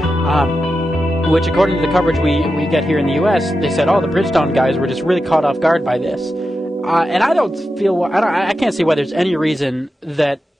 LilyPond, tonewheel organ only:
<<
  \new Staff \with { instrumentName = "Tonewheel organ" } { \time 4/4 \key d \major \tempo 4 = 100 << { <b d' b'>1 | <ais cis' ais'>1 | <b d' b'>1 | <a cis' d' fis' cis''>1 | } \\ { g'1 | fis'1~ | fis'1 | r1 | } >> }
  \new Staff \with { instrumentName = "Tonewheel organ" } { \clef bass \time 4/4 \key d \major e1~ | e1 | g1 | r1 | }
>>